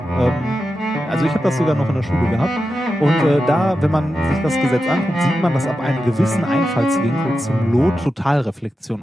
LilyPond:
\new Staff \with { instrumentName = "Cello" } { \clef bass \time 6/8 \key d \dorian \tempo 4. = 61 f,16 d16 a16 g16 a16 d16 e16 d16 c16 b,16 a,16 g,16 | f,16 g16 b16 a16 b16 g16 e16 c16 b,16 a,16 g,16 f,16 | e,16 g16 c'16 b16 c'16 g16 f16 e16 c16 d16 c16 b,16 | a,16 g16 cis'16 b16 cis'16 g16 e16 cis16 a,16 g,16 f,16 e,16 | }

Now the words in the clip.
Ähm, also ich habe das sogar noch in der Schule gehabt. Und äh, da, wenn man sich das Gesetz anguckt, sieht man, dass ab einem gewissen Einfallswinkel zum Lot Totalreflexion